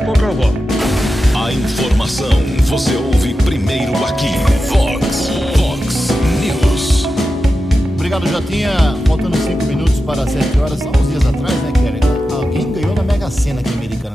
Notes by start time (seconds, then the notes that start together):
Already playing: G#3 C#4 E4 G4 G#4 D5 E5 F#5
0.01 G1 A3 D5
0.14 G#1 G#3 A3 C4 D#4 F#4, kick, closed hi-hat, muted conga
0.30 snare
0.42 G#1, muted clean electric guitar stroke, kick, closed hi-hat, muted conga
0.56 A3
0.68 A1 A3 C4 D#4 F#4, muted clean electric guitar stroke, snare, closed hi-hat, high conga
0.83 C4
0.96 C2 G#3, closed hi-hat
1.10 low conga
1.23 C2, muted clean electric guitar stroke, kick, closed hi-hat, muted conga
1.50 A1 G#3, closed hi-hat
1.64 A3, snare
1.77 A3, snare, closed hi-hat, high conga
1.91 G#1, kick, snare
2.04 B1, muted clean electric guitar stroke, closed hi-hat, high conga
2.18 C2 C4, snare
2.31 C#2 B3 C#4 E4 G#4, kick, closed hi-hat, muted conga
2.46 snare
2.59 C#2, muted clean electric guitar stroke, kick, closed hi-hat, muted conga
2.72 E4
2.85 D2 B3 C#4 E4 F#4, snare, closed hi-hat, high conga
3.13 E2 B3, kick, closed hi-hat
3.39 E2 G#3, kick, closed hi-hat, muted conga
3.54 muted clean electric guitar stroke
3.66 D2 E5, closed hi-hat, low conga
3.80 C#4 F#5, snare
3.93 C#4 E5 B5, snare, closed hi-hat, high conga
4.07 C#2 C#5
4.20 G1, muted clean electric guitar stroke, closed hi-hat, high conga
4.33 G#1 G#3 B4
4.47 A1 A3 B3 C#4 E4 G#4, kick, closed hi-hat, muted conga
4.74 A1, muted clean electric guitar stroke, kick, closed hi-hat, muted conga
4.88 B3
5.01 B1 B3 C#4 E4 G#4, muted clean electric guitar stroke, snare, closed hi-hat, high conga
5.14 C#4
5.28 C#2 A3, closed hi-hat
5.41 low conga
5.55 C#2, muted clean electric guitar stroke, kick, closed hi-hat, muted conga
5.82 B1 A3, closed hi-hat
5.95 B3, snare
6.09 A1 B3 C#4 E4 G4, snare, closed hi-hat, high conga
6.23 E2, kick
6.35 C2, muted clean electric guitar stroke, closed hi-hat, high conga
6.49 C#2 C#4
6.62 D2 G#3 C#4 D4 E4 F#4, kick, closed hi-hat, muted conga
6.90 D2, muted clean electric guitar stroke, kick, closed hi-hat
7.04 E4
7.16 E2 G#3 C#4 E4 G#4, snare, closed hi-hat, high conga
7.44 F#2 C#4, kick, closed hi-hat
7.71 F#2 A3, kick, closed hi-hat, muted conga
7.85 muted clean electric guitar stroke
7.98 E2, closed hi-hat, low conga
8.12 C#4, snare
8.25 C#4, snare, closed hi-hat, high conga
8.39 D2, snare
8.52 F#1, muted clean electric guitar stroke, closed hi-hat, high conga
8.65 G1 A3, snare
8.78 G#1 G#3 A3 C4 D#4 F#4, kick, closed hi-hat, muted conga
8.94 snare
9.06 G#1, muted clean electric guitar stroke, kick, closed hi-hat, muted conga
9.19 A3
9.32 A1 A3 C4 D#4 G4, muted clean electric guitar stroke, snare, closed hi-hat, high conga
9.39 G#4
9.47 C4
9.60 C2 A3, closed hi-hat
9.74 low conga
9.86 C2, muted clean electric guitar stroke, kick, closed hi-hat, muted conga
10.13 A1 A3, closed hi-hat
10.27 C4, snare
10.40 C4, snare, closed hi-hat, high conga
10.54 G#1, kick
10.67 B1, muted clean electric guitar stroke, closed hi-hat, high conga
10.80 C2 D#4
10.93 C#2 B3 C#4 E4 G#4, kick, closed hi-hat, muted conga
11.09 snare
11.21 C#2, muted clean electric guitar stroke, kick, closed hi-hat, muted conga
11.34 B3
11.47 D2 B3 C#4 E4 B4, snare, closed hi-hat, high conga
11.75 E2 B3, kick, closed hi-hat
12.01 E2 B3 D4 F#4 A4, kick, closed hi-hat, muted conga
12.16 muted clean electric guitar stroke
12.29 E3, closed hi-hat, low conga
12.42 E2 C#4
12.56 B3, high tom, high conga
12.69 E3
12.83 muted clean electric guitar stroke, mid tom, high conga
12.96 G#1 A3, floor tom
13.10 A1 A3 B3 C#4 E4 G#4, kick, closed hi-hat, muted conga
13.37 A1, muted clean electric guitar stroke, kick, closed hi-hat, muted conga
13.51 B3
13.64 C#2, muted clean electric guitar stroke, snare, closed hi-hat, high conga
13.78 C#4
13.91 B1 A3, closed hi-hat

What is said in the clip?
pouco eu volto. A informação você ouve primeiro aqui. Vox, Vox News. Obrigado, Jotinha. Faltando cinco minutos para sete horas. Há uns dias atrás, né, Kelly? Alguém ganhou na Mega Sena aqui americana,